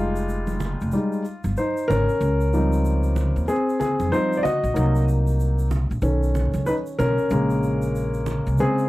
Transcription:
Already playing: F1 G3 G#3 D#4 F4
0.16 shaker
0.29 shaker
0.47 high conga, shaker
0.60 low conga, shaker
0.81 F1, shaker
0.92 G3 G#3 D#4, shaker
1.13 shaker
1.25 shaker
1.44 G1, high conga, shaker
1.57 D#4 C5, shaker
1.77 shaker
1.88 G#1 C#4 A#4, low conga, shaker
2.09 shaker
2.21 C#2, shaker
2.41 shaker
2.53 F3 G3 C4 D#4, shaker
2.73 shaker
2.85 shaker
3.03 shaker
3.16 low conga, shaker
3.36 D#2, shaker
3.48 C4 G#4, shaker
3.69 shaker
3.80 C4 G#4, low conga, shaker
4.00 F2, high conga, shaker
4.12 F3 G3 C4 D#4 C5, shaker
4.33 shaker
4.37 D5
4.43 F#4 D#5, low conga, shaker
4.63 A#1, shaker
4.74 C2 F#3 A#3 D#4, shaker
4.95 shaker
5.08 shaker
5.27 shaker
5.40 shaker
5.59 shaker
5.71 low conga, shaker
5.91 A#1, shaker
6.02 B1 D#3 C#4 A4, shaker
6.23 shaker
6.35 low conga, shaker
6.54 C#2, high conga, shaker
6.66 D#4 B4, shaker
6.86 shaker
6.98 B1 C#4 A#4, low conga, shaker
7.18 shaker
7.30 A#1 C#3 G#3 A#3, shaker
7.50 shaker
7.63 shaker
7.82 shaker
7.95 shaker
8.14 shaker
8.26 low conga, shaker
8.47 C2, shaker
8.58 C#3 G#3 C4 G#4, shaker
8.78 shaker

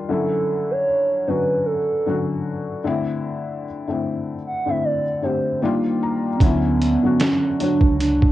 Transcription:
Already playing: D#3 G3 D4 F4
0.09 D3 F#3 C#4 E4 A4
0.71 C#5
1.27 D3 F#3 C#4 F#4 B4
1.66 A4
2.06 D3 F#3 C#4 F#4
2.84 D3 A3 C4 E4
3.87 D3 A3 C4 E4
4.47 F#5
4.66 D3 A3 C4 E4 E5
4.84 D5
5.22 D3 A3 C4 G4 C5
5.62 D#3 G3 A#3 D4 F4 D5
6.03 A#5
6.36 C#4, kick
6.40 D2 D3 F#3 B3 C#4 E4, closed hi-hat
6.82 closed hi-hat
7.03 D3 F#3 C#4 F#4
7.20 C#4, snare, closed hi-hat
7.60 D3 F#3 D4 F#4 C#5, closed hi-hat
7.81 C#2, kick
8.00 D4, closed hi-hat
8.22 kick

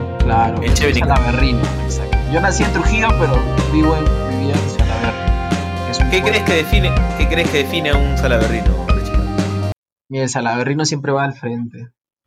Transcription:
Already playing: F1 F2 F3 A#3 C4 D#4 F4 A#4 A#5
0.00 F3
0.08 C5
0.19 F2 C3 F3 A#3 C4 F4 A#4, kick, mid tom
0.32 F5, mid tom
0.44 F3 A#3 C4 A#4, mid tom
0.57 A#5, mid tom
0.67 D2 F3 A#3 C4 F4 A#4, kick, clap, mid tom
0.80 C5, floor tom
0.92 C2 F3 A#3 C4 A#4, floor tom
1.04 F5, floor tom
1.15 C2 C3 D#3 G3 A#3 C4 D#4 G4 A#4 D#5, kick, crash
1.29 C5
1.39 C2 G3 A#3 C4 D#4 A#4, kick, open hi-hat
1.53 D#5
1.63 D#3 G3 A#3 C4 D#4 G4 A#4, snare, clap, open hi-hat
1.77 A#5
1.87 G3 A#3 C4 D#4 F4 G4 A#4, open hi-hat
2.01 C5
2.12 C2 C3 D#3 G3 A#3 C4 D#4 G4 A#4 G5, kick, open hi-hat
2.26 D#5
2.36 G3 A#3 C4 D#4 A#4 C5 G5, open hi-hat
2.50 A#5
2.61 D#3 G3 A#3 C4 D#4 G4 A#4 F5, snare, clap, open hi-hat
2.73 C5
2.85 G2 G3 A#3 C4 D#4 G4 A#4, kick, open hi-hat
2.98 D#5
3.09 C2 C3 D#3 G3 A#3 C4 D#4 G4 A#4 C5 D#5, kick, open hi-hat
3.22 C5, snare
3.34 C2 G3 A#3 C4 D#4 A#4 D5, kick, open hi-hat
3.46 D#5
3.58 D#3 G3 A#3 C4 D#4 G4 A#4 C5, snare, clap, open hi-hat
3.71 A#5
3.82 G3 A#3 C4 D#4 A#4 D#5, open hi-hat
3.95 C5
4.06 G2 C3 D#3 G3 A#3 C4 D#4 G4 A4 A#4, kick, open hi-hat
4.19 D#5
4.31 G3 A#3 C4 D#4 A#4 C5, open hi-hat
4.43 A#5
4.54 D#3 G3 A#3 C4 D#4 A#4, snare, clap, open hi-hat
4.58 C4 G4
4.68 C5
4.78 F1 F2 F3 G3 C4 F4 G4 C5, kick, crash
4.82 F3
4.91 G5
5.03 F2 C3 F3 C4 F4 G4 C5 F5
5.16 F5
5.27 F2 F3 G3 C4 G4 C5, kick, open hi-hat
5.40 G5
5.51 F3 G3 C4 G4 C5 D5, snare, clap, open hi-hat
5.64 C6
5.75 F3 G3 C4 G4 C5, open hi-hat
5.88 F5
6.00 F2 C3 F3 G3 C4 F4 G4 A4 C5 G5, kick, open hi-hat
6.13 G5
6.24 F3 G3 C4 G4 C5 G5, open hi-hat
6.37 C6
6.48 F3 G3 C4 F4 G4 C5 F5, snare, clap, open hi-hat
6.61 F5
6.72 F1 C2 F2 F3 G3 C4 G4 C5, kick, open hi-hat
6.85 D#5 G5
6.97 F2 C3 F3 G3 C4 F4 G4 A#4 C5 F5, kick, open hi-hat
7.09 F5, snare
7.21 F2 F3 G3 C4 G4 A4 C5, kick, open hi-hat
7.33 G5
7.44 F3 G3 C4 F4 G4 C5, snare, clap, open hi-hat
7.57 C6
7.69 F3 G3 C4 G4 C5 D5, open hi-hat
7.81 F5
7.93 C2 F2 C3 F3 G3 C4 F4 G4 C5 F5, kick, open hi-hat
8.06 G5
8.17 F3 G3 C4 G4 C5, open hi-hat
8.30 C6
8.41 F3 G3 C4 F4 G4 C5, snare, clap, open hi-hat
8.54 F5, snare
8.65 F2 F3 G3 C4 F4 G4 C5, kick, open hi-hat
8.78 G5
8.89 G1 G2 F3 G3 A#3 D#4 F4 G4 D#5, kick, open hi-hat
9.02 F5
9.13 G2 F3 A#3 D#4 D#5, kick, open hi-hat
9.26 G5
9.37 F3 G3 A#3 D#4 F4 G4 D#5, snare, clap, open hi-hat
9.50 D#6
9.61 F3 A#3 D#4 F4 G4 D#5, open hi-hat
9.66 A#3

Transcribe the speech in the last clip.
Claro, El yo soy salaberrino, exacto. Yo nací en Trujillo, pero vivo en, vivía en Salaberry, que es un ¿Qué pueblo- crees que define, qué crees que define a un salaberrino, Richie Lagos? Mira, el salaberrino siempre va al frente.